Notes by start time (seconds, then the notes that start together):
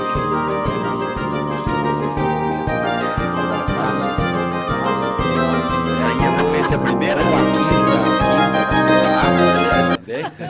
Already playing: G3 C5 D#5 D#6
0.14 D#2 G#4 C5 C6, concert bass drum, snare
0.31 A#3 D#4 G4 A#4 A#5
0.48 A#3 D#4 G4 A#4 D5 D6, snare
0.64 A#1 G#4 C5 C6, concert bass drum, snare
0.81 A#3 D#4 G4 A#4 A#5
0.97 A#3 D#4 G4 G#4 C5 C6, snare
1.14 D2 F4 A#4 A#5, concert bass drum, snare
1.31 A#3 F4 G#4 A#4 D5 D6
1.48 A#3 F4 G#4 C5 C6, snare
1.65 D2 A#3 F4 A#4 A#5, concert bass drum, snare
1.83 A#3 F4 G4 G#4 A#4 A#5
1.99 A#3 F4 G#4 G#5
2.16 D#2 C4 D#4 G4 G5, concert bass drum, snare
2.33 A#3 D#4 G4
2.50 A#3 C4 D#4 G4, snare
2.67 A#1 A#3 D#5 G5 G6, concert bass drum, snare
2.83 A#3 D#4 G4 D5 F5 F6
3.00 A#3 D#4 G4 C5 D#5 D#6, snare
3.17 F2 D4 A#4 D5 D6, concert bass drum, snare, crash
3.34 G#3 C4 G#4 C5 C6
3.50 G#3 C4 G#4 D5 F5 F6, snare
3.66 C2 A#4 D5 D6, concert bass drum, snare
3.84 G#3 C4 G#4 C5 D#5 D#6
4.01 G#3 C4 G#4 D5 F5 F6
4.17 F2 C4 A#4 D5 D6, concert bass drum, snare
4.34 G#3 C4 G#4 C5 C6
4.51 G#3 C4 G#4 C5 D#5 D#6, snare
4.67 C2 A#3 A#4 D5 D6, concert bass drum, snare
4.84 G#3 C4 G#4 C5 C6
5.01 G#3 C4 G#4 A#4 D5 D6, snare
5.18 E2 C4 G4 C5 C6, concert bass drum, snare
5.35 A#3 C4 G4 C5 E5 E6
5.52 A#3 C4 G4 A#4 D5 D6, snare
5.68 E2 G4 C5 C6, concert bass drum, snare
5.85 A#3 C4 G4 G#4 C5 C6
6.01 A#3 C4 G4 A#4 A#5
6.19 F2 A#3 F4 G#4 G#5, concert bass drum, snare
6.35 G#3 C4 F4
6.52 G#3 C4 F4
6.69 C2 D4, concert bass drum, snare
6.86 G#3 C4 F4
7.03 G#3 C4 D4 F4
7.20 C2 D#4 G#4 C5 C6, concert bass drum, snare, crash
7.36 G#3 C4 D#4 G4 A#4 A#5
7.53 G#3 C4 D#4 C5 D#5 D#6, snare
7.70 C2 G#4 C5 C6, concert bass drum, snare
7.87 G#3 C4 D#4 A#4 C#5 C#6
8.03 G#3 C4 D#4 C5 D#5 D#6
8.19 C2 C4 D#5 G#5 G#6, concert bass drum, snare
8.36 G#3 C4 D#4 F5 G#5 G#6
8.54 G#3 C4 D#4 D#5 G5 G6, snare
8.70 C2 D#4 D#5 G#5 G#6, concert bass drum, snare
8.87 G#3 C4 D#4 C5 D#5 D#6
9.04 G#3 C4 D#4 D#5 G5 G6, snare
9.21 F2 C#4 C#5 F5 F6, concert bass drum, snare
9.37 G#3 C#4 F4 C5 D#5 D#6
9.54 G#3 C#4 F4 F5 G#5 G#6, snare
9.71 F2 C4 C#5 F5 F6, concert bass drum, snare
9.89 G#3 C#4 F4 D#5 G5 G6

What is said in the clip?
aqui, não é mais centro executivo, depois da comenda da Patrícia, agora é passo, é passo imperial. Né? Rainha Patrícia primeira? Ou a quinta, quinta da Vila A, pode ser também.